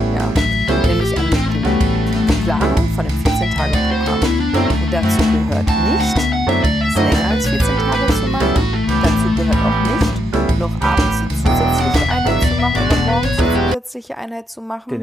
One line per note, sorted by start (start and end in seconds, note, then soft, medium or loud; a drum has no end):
0.00 0.28 A1 medium
0.00 0.16 A2 medium
0.00 0.17 E3 medium
0.00 0.32 G3 medium
0.00 0.32 A3 medium
0.00 0.32 B3 medium
0.00 0.33 C#4 medium
0.00 0.33 E4 medium
0.19 0.34 A2 medium
0.19 0.34 E3 medium
0.19 snare soft
0.19 ride medium
0.35 0.63 A1 medium
0.35 0.64 A2 medium
0.35 0.65 F#3 medium
0.35 0.68 E5 loud
0.35 kick medium
0.35 snare loud
0.35 ride medium
0.67 0.81 C#2 medium
0.67 0.82 A2 medium
0.67 0.82 F#3 medium
0.67 0.82 G3 medium
0.67 0.82 A3 medium
0.67 0.83 B3 medium
0.67 0.83 C#4 medium
0.67 0.83 E4 medium
0.67 0.84 C5 medium
0.67 snare soft
0.67 ride medium
0.83 1.11 A1 medium
0.83 1.13 A2 medium
0.83 1.13 E3 medium
0.83 1.00 A4 medium
0.83 kick medium
0.83 ride medium
1.01 1.16 G4 medium
1.16 1.30 C#2 medium
1.16 1.30 A2 medium
1.16 1.31 E3 medium
1.16 1.32 E4 medium
1.16 snare soft
1.16 ride medium
1.31 1.60 A1 medium
1.31 1.61 A2 medium
1.31 1.61 E3 loud
1.31 1.48 C4 medium
1.31 kick medium
1.31 snare loud
1.31 ride medium
1.49 1.63 A3 medium
1.64 1.78 C#2 medium
1.64 1.79 A2 medium
1.64 1.79 E3 medium
1.64 2.25 G3 medium
1.64 2.58 A3 medium
1.64 2.26 A3 medium
1.64 2.26 B3 medium
1.64 2.26 C#4 medium
1.64 2.26 F#4 medium
1.64 snare soft
1.64 ride medium
1.80 2.21 A1 medium
1.80 2.10 A2 medium
1.80 2.10 E3 medium
1.80 kick medium
1.80 ride medium
2.12 2.27 A2 medium
2.12 2.27 E3 medium
2.12 snare soft
2.12 ride medium
2.28 2.56 A1 medium
2.28 2.58 A2 medium
2.28 2.58 F#3 loud
2.28 kick medium
2.28 snare loud
2.28 ride medium
2.60 2.74 C#2 medium
2.60 2.75 A2 medium
2.60 2.76 F#3 medium
2.60 2.75 G3 medium
2.60 2.75 A3 medium
2.60 2.76 B3 medium
2.60 2.76 C#4 medium
2.60 2.76 E4 medium
2.60 snare soft
2.60 ride medium
2.76 3.04 A1 medium
2.76 3.06 A2 medium
2.76 3.06 E3 medium
2.76 kick medium
2.76 ride medium
3.08 3.22 C#2 medium
3.08 3.24 A2 medium
3.08 3.24 E3 medium
3.08 snare soft
3.08 ride medium
3.25 3.52 A1 medium
3.25 3.55 E3 medium
3.25 3.42 G5 medium
3.25 kick medium
3.25 snare loud
3.25 ride medium
3.42 3.59 E5 medium
3.56 3.70 C#2 medium
3.56 3.72 A2 medium
3.56 3.72 E3 medium
3.56 3.74 D#5 medium
3.56 snare soft
3.56 ride medium
3.73 4.14 D2 medium
3.73 4.03 D3 medium
3.73 4.03 A3 medium
3.73 4.35 C4 medium
3.73 4.35 E4 medium
3.73 4.35 F#4 medium
3.73 3.90 D5 medium
3.73 kick medium
3.73 ride medium
3.91 4.06 C5 medium
4.06 4.20 D3 medium
4.06 4.21 A3 medium
4.06 4.22 A4 medium
4.06 snare soft
4.06 ride medium
4.21 4.49 D2 medium
4.21 4.51 D3 medium
4.21 4.52 B3 medium
4.21 4.39 E4 medium
4.21 kick medium
4.21 snare loud
4.21 ride medium
4.40 4.55 D4 medium
4.53 4.67 F#2 medium
4.53 4.69 D3 medium
4.53 4.68 F#3 medium
4.53 4.68 A3 medium
4.53 4.69 B3 medium
4.53 4.68 C4 medium
4.53 4.70 C4 medium
4.53 4.69 D4 medium
4.53 4.69 E4 medium
4.53 snare soft
4.53 ride medium
4.70 4.97 D2 medium
4.70 4.99 D3 medium
4.70 5.00 A3 medium
4.70 4.87 A3 medium
4.70 kick medium
4.70 snare soft
4.70 ride medium
4.88 5.34 A3 medium
5.02 5.16 F#2 medium
5.02 5.17 D3 medium
5.02 5.17 A3 medium
5.02 5.44 C4 medium
5.02 5.44 E4 medium
5.02 5.44 F#4 medium
5.02 snare soft
5.02 ride medium
5.19 5.46 D2 medium
5.19 5.48 D3 medium
5.19 5.48 A3 medium
5.19 kick medium
5.19 snare loud
5.19 ride medium
5.51 5.64 F#2 medium
5.51 5.65 D3 medium
5.51 5.65 A3 medium
5.51 snare soft
5.51 ride medium
5.66 6.08 D2 medium
5.66 5.96 D3 medium
5.66 5.96 A3 medium
5.66 6.28 C4 medium
5.66 6.28 E4 medium
5.66 6.28 F#4 medium
5.66 5.99 A5 medium
5.66 kick medium
5.66 ride medium
5.99 6.13 D3 medium
5.99 6.13 A3 medium
5.99 6.18 F#5 medium
5.99 snare soft
5.99 ride medium
6.15 6.43 D2 medium
6.15 6.44 D3 loud
6.15 6.44 B3 loud
6.15 6.32 E5 medium
6.15 kick medium
6.15 snare loud
6.15 ride medium
6.33 6.48 F#5 medium
6.47 6.60 F#2 medium
6.47 6.62 D3 medium
6.47 6.61 F#3 medium
6.47 6.61 A3 medium
6.47 6.62 B3 medium
6.47 6.62 C4 medium
6.47 6.62 D4 medium
6.47 6.62 E4 medium
6.47 6.63 E5 medium
6.47 snare soft
6.47 ride medium
6.63 6.91 D2 medium
6.63 6.93 D3 medium
6.63 6.93 A3 medium
6.63 6.81 D5 medium
6.63 kick medium
6.63 ride medium
6.81 6.96 E5 medium
6.95 7.09 F#2 medium
6.95 7.10 D3 medium
6.95 7.10 F#3 medium
6.95 7.10 A3 medium
6.95 7.37 C4 medium
6.95 7.10 C4 medium
6.95 7.10 D4 medium
6.95 7.38 E4 medium
6.95 7.10 E4 medium
6.95 7.38 F#4 medium
6.95 7.12 D#5 medium
6.95 snare soft
6.95 ride medium
7.12 7.39 D2 medium
7.12 7.41 D3 medium
7.12 7.41 A3 medium
7.12 7.29 D5 medium
7.12 kick medium
7.12 snare loud
7.12 ride medium
7.31 7.45 B4 medium
7.44 7.57 B1 medium
7.44 7.58 D3 medium
7.44 7.58 A3 medium
7.44 7.61 C#5 medium
7.44 snare soft
7.44 ride medium
7.60 8.01 A1 medium
7.60 7.89 A2 medium
7.60 7.89 E3 loud
7.60 8.21 B3 medium
7.60 8.21 C#4 medium
7.60 8.21 G4 medium
7.60 7.76 B4 medium
7.60 kick medium
7.60 ride medium
7.79 7.94 A4 medium
7.92 8.07 A2 medium
7.92 8.07 E3 medium
7.92 8.08 B4 medium
7.92 snare soft
7.92 ride medium
8.08 8.35 A1 medium
8.08 8.37 A2 medium
8.08 8.37 F#3 loud
8.08 8.27 A4 medium
8.08 kick medium
8.08 snare loud
8.08 ride medium
8.27 8.41 F#4 medium
8.40 8.54 C#2 medium
8.40 8.54 A2 medium
8.40 8.55 F#3 medium
8.40 8.55 G3 medium
8.40 8.55 A3 medium
8.40 8.55 B3 medium
8.40 8.55 C#4 medium
8.40 8.55 E4 medium
8.40 8.57 A4 medium
8.40 snare soft
8.40 ride medium
8.55 8.83 A1 medium
8.55 8.85 A2 medium
8.55 8.85 E3 medium
8.55 8.72 F#4 medium
8.55 kick medium
8.55 ride medium
8.73 10.14 A3 medium
8.87 9.01 C#2 medium
8.87 9.03 A2 medium
8.87 9.03 E3 medium
8.87 9.30 B3 medium
8.87 9.30 C#4 medium
8.87 9.30 G4 medium
8.87 snare soft
8.87 ride medium
9.04 9.32 A1 medium
9.04 9.33 A2 medium
9.04 9.34 E3 loud
9.04 kick medium
9.04 snare loud
9.04 ride medium
9.35 9.49 C#2 medium
9.35 9.51 A2 medium
9.35 9.51 E3 medium
9.35 snare soft
9.35 ride medium
9.52 9.93 A1 medium
9.52 9.82 A2 medium
9.52 9.82 E3 loud
9.52 10.14 B3 medium
9.52 10.14 C#4 medium
9.52 10.14 G4 loud
9.52 kick medium
9.52 ride medium
9.84 9.99 A2 medium
9.84 9.99 E3 medium
9.84 snare soft
9.84 ride medium
10.01 10.28 A1 medium
10.01 10.30 A2 loud
10.01 10.30 F#3 medium
10.01 kick medium
10.01 snare loud
10.01 ride medium
10.33 10.47 C#2 medium
10.33 10.47 A2 medium
10.33 10.48 F#3 medium
10.33 10.47 G3 medium
10.33 10.48 A3 medium
10.33 10.48 B3 medium
10.33 10.48 C#4 medium
10.33 10.48 E4 medium
10.33 snare soft
10.33 ride medium
10.48 10.76 A1 medium
10.48 10.78 A2 medium
10.48 10.78 E3 medium
10.48 kick medium
10.48 ride medium
10.81 10.95 C#2 medium
10.81 10.96 A2 medium
10.81 10.96 E3 medium
10.81 11.23 B3 medium
10.81 11.23 C#4 medium
10.81 11.23 G4 loud
10.81 snare soft
10.81 ride medium
10.97 11.25 A1 medium
10.97 11.26 A2 medium
10.97 11.27 E3 medium
10.97 kick medium
10.97 snare loud
10.97 ride medium
11.30 11.43 C#2 medium
11.30 11.44 A2 medium
11.30 11.44 E3 medium
11.30 snare soft
11.30 ride medium
11.45 11.86 E1 medium
11.45 11.75 E2 medium
11.45 11.75 B2 loud
11.45 11.74 F#3 medium
11.45 12.07 F#3 medium
11.45 11.74 G#3 medium
11.45 12.07 G#3 medium
11.45 11.75 B3 medium
11.45 12.07 D4 medium
11.45 11.75 D4 medium
11.45 11.75 E4 medium
11.45 11.77 G5 medium
11.45 kick medium
11.45 ride medium
11.78 11.92 E2 medium
11.78 11.92 B2 medium
11.78 11.95 F#5 medium
11.78 snare soft
11.78 ride medium
11.93 12.21 E1 medium
11.93 12.23 E2 medium
11.93 12.23 C#3 loud
11.93 12.10 E5 medium
11.93 kick medium
11.93 snare loud
11.93 ride medium
12.10 12.28 F#5 loud
12.25 12.39 G#1 medium
12.25 12.41 E2 medium
12.25 12.41 C#3 medium
12.25 12.40 F#3 medium
12.25 12.40 G#3 medium
12.25 12.40 B3 medium
12.25 12.40 D4 medium
12.25 12.41 E4 medium
12.25 12.44 E5 medium
12.25 snare soft
12.25 ride medium
12.42 12.69 E1 medium
12.42 12.71 E2 medium
12.42 12.71 B2 loud
12.42 12.59 D5 medium
12.42 kick medium
12.42 snare soft
12.42 ride medium
12.60 12.75 E5 medium
12.74 12.88 G#1 medium
12.74 12.89 E2 medium
12.74 12.89 B2 medium
12.74 13.16 G#3 medium
12.74 13.16 D4 medium
12.74 13.16 F#4 medium
12.74 12.91 D5 medium
12.74 snare soft
12.74 ride medium
12.90 13.18 E1 loud
12.90 13.20 B2 medium
12.90 13.07 D5 medium
12.90 kick medium
12.90 snare loud
12.90 ride medium
13.09 13.23 B4 medium
13.22 13.36 G#1 medium
13.22 13.37 E2 medium
13.22 13.37 B2 medium
13.22 13.40 C#5 medium
13.22 snare soft
13.22 ride medium
13.38 13.74 E1 medium
13.38 13.68 E2 medium
13.38 13.68 B2 medium
13.38 13.67 F#3 medium
13.38 13.74 G#3 medium
13.38 13.68 G#3 medium
13.38 13.68 B3 medium
13.38 13.74 D4 medium
13.38 13.68 D4 medium
13.38 13.68 E4 medium
13.38 13.74 F#4 medium
13.38 13.55 B4 medium
13.38 kick medium
13.38 ride medium
13.56 13.71 G4 loud
13.70 13.74 E2 medium
13.70 13.74 B2 medium
13.70 13.74 B4 medium
13.70 ride medium